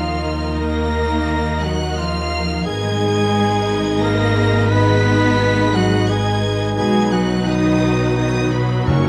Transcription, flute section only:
0.00 0.29 F5 loud
0.60 1.61 A#5 loud
1.64 1.98 F#5 loud
1.99 2.66 F5 loud
2.65 4.02 G#5 loud
4.03 4.71 A#5 loud
4.72 5.75 B5 loud
5.74 6.09 F#5 loud
6.09 6.75 G#5 loud
6.76 7.11 G#5 loud
7.12 7.47 F#5 loud
7.46 7.95 D#5 loud
8.19 8.52 D#5 loud
8.53 8.88 B4 medium
8.87 9.08 C#5 loud

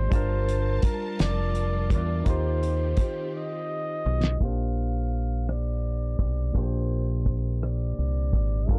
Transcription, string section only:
0.12 2.24 G3 medium
0.12 4.36 F4 medium
0.12 2.24 A#4 medium
0.12 2.24 A5 medium
2.26 4.39 D#3 medium
2.26 4.38 C4 medium
2.26 4.38 G4 medium
8.69 8.79 G3 medium
8.69 8.79 A#3 medium
8.69 8.79 F4 medium

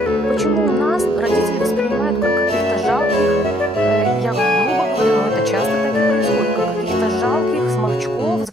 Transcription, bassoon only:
0.06 0.39 D2 soft
0.37 0.67 C#2 soft
0.68 0.97 D2 soft
0.98 1.28 E2 soft
1.29 1.43 F2 medium
1.60 1.74 D2 soft
1.91 2.21 C#2 medium
2.22 2.51 F2 soft
2.51 2.82 F#2 soft
2.83 3.13 C#2 soft
3.14 3.44 E2 medium
3.44 3.74 F#2 soft
3.75 4.05 G#2 soft
4.05 4.36 B2 soft
4.37 4.67 D3 soft
4.67 4.97 F#3 soft
4.98 5.29 D3 medium
5.29 5.63 A2 soft
5.61 5.94 C#3 soft
5.92 6.24 A2 soft
6.24 6.39 C#3 soft
6.57 6.72 F3 soft
6.89 7.21 F#2 soft
7.22 7.53 A2 soft
7.54 7.86 B2 soft
7.86 8.17 C#3 soft
8.18 8.46 A2 soft

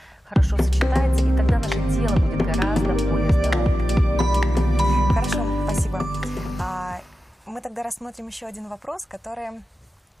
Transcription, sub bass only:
0.36 1.48 C2 medium
1.49 2.38 G1 medium
2.39 3.28 G1 medium
3.29 3.53 C2 medium
3.52 3.96 A#1 medium
3.97 5.09 B1 loud
5.10 5.99 G1 medium
6.00 6.89 G1 medium
7.05 7.57 G1 medium

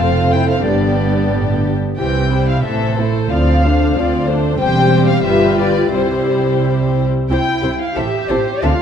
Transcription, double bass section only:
0.00 0.66 F1 soft
0.66 1.77 G1 soft
1.99 2.58 C2 soft
2.65 3.25 A1 soft
3.33 3.90 D2 soft
3.98 4.53 D2 soft
4.61 5.22 E1 medium
5.26 5.93 G1 soft
5.94 7.08 C2 soft
7.30 7.38 C2 soft
7.63 7.71 C2 soft
7.96 8.04 A1 soft
8.30 8.38 A1 soft
8.64 8.72 D2 medium

